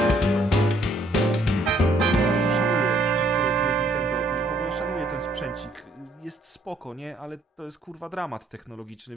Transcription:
Already playing: hollow-body jazz guitar A#2 G#3 C4 D4, saxophone section C4 F4 G#4 D5, trumpet section D4 A#4 C5 G#5
0.10 muted upright bass stroke, kick, ride
0.22 upright bass G2, hollow-body jazz guitar G3 B3 F4 G#4, kick, ride
0.51 upright bass G#2, hollow-body jazz guitar G3 B3 F4 G#4, grand piano D4 F4 G#4 B4, kick, snare, hi-hat pedal, ride
0.71 ride
0.82 upright bass F2, hollow-body jazz guitar F3 A3 D#4 G4, kick, ride
1.14 upright bass A2, hollow-body jazz guitar F3 A3 D#4 G4, grand piano A3 D4 G4 C5, kick, snare, hi-hat pedal, ride
1.34 ride
1.46 upright bass G2, hollow-body jazz guitar F3 A3 D#4 G4, kick, ride
1.57 upright bass F2
1.66 upright bass D#2, trumpet section F4 A4 D#5 G5
1.79 upright bass F2, hollow-body jazz guitar F3 A3 D#4 G4, grand piano A3 D4 G4 C5, hi-hat pedal, mid tom
2.00 trumpet section D4 G#4 C5 G5, snare
2.08 grand piano A#2 G#3, hollow-body jazz guitar A#2
2.13 upright bass A#1, grand piano G3 C4, hollow-body jazz guitar G#3, trumpet section D4 C5, kick, crash
2.18 hollow-body jazz guitar D4 G4, grand piano D5
2.35 cymbal swell
2.49 grand piano F5
2.56 grand piano G#5
2.64 grand piano C6
2.73 grand piano F6
2.83 grand piano G#6
2.94 grand piano C7
3.06 grand piano F7
3.18 grand piano G#7

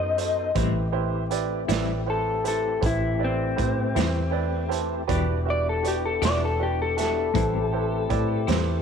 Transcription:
Already playing: fingered electric bass F#2, tonewheel organ B3 D#4 A4 C5, electric slide guitar D#5
0.17 upright piano D#4 F#4 A4 C5, closed hi-hat
0.54 fingered electric bass A1, clean electric guitar A2 G3 C4 E4, tonewheel organ A3 C4 E4 G4, upright piano E4 G4 B4 C5, kick, closed hi-hat
0.92 upright piano E4 G4 B4 C5
1.31 upright piano E4 G4 B4 D5, closed hi-hat
1.68 fingered electric bass A1, clean electric guitar A2 G3 C4 E4, upright piano E4 G4 B4 D5, snare, closed hi-hat
2.06 upright piano E4 G4 B4 C5, electric slide guitar A4
2.44 upright piano E4 G4 B4 C5, electric slide guitar A4, closed hi-hat
2.81 fingered electric bass A1, upright piano E4 G4 B4 C5, kick, closed hi-hat
2.86 electric slide guitar E4
3.19 upright piano E4 G4 B4 D5
3.25 electric slide guitar C4
3.56 fingered electric bass A2, upright piano E4 G4 B4 C5, kick, closed hi-hat
3.95 fingered electric bass E2, clean electric guitar G3 C4 E4, upright piano E4 G4 B4 C5, closed hi-hat
3.99 clean electric guitar A2, snare
4.30 upright piano E4 G4 B4 D5 G5
4.68 upright piano E4 G4 B4 C5 A5, closed hi-hat
5.07 fingered electric bass E1, clean electric guitar E3 B3 D4 G4, tonewheel organ B3 D4 E4 G4, upright piano F#4 G4 B4 D5, kick, closed hi-hat
5.45 upright piano F#4 G4 B4 E5
5.50 electric slide guitar D5
5.69 electric slide guitar A4
5.83 upright piano F#4 G4 B4 D5, closed hi-hat
5.88 electric slide guitar G4
6.06 electric slide guitar A4
6.22 fingered electric bass E1, clean electric guitar E3 B3 D4 G4, upright piano F#4 G4 B4 E5, electric slide guitar D5, snare, closed hi-hat
6.45 electric slide guitar A4
6.59 upright piano F#4 G4 B4 D5, electric slide guitar G4
6.82 electric slide guitar A4
6.97 upright piano F#4 G4 B4 E5, electric slide guitar A4, snare, closed hi-hat
7.34 fingered electric bass A1, clean electric guitar A2 G3 C4 E4, tonewheel organ A3 C4 E4 G4, upright piano E4 G4 B4 C5, kick, closed hi-hat
7.72 upright piano E4 G4 B4 C5
8.09 fingered electric bass A2, upright piano E4 G4 B4 D5, kick, closed hi-hat
8.47 fingered electric bass E2, clean electric guitar A2 G3 C4 E4, upright piano E4 G4 B4 C5, snare, closed hi-hat

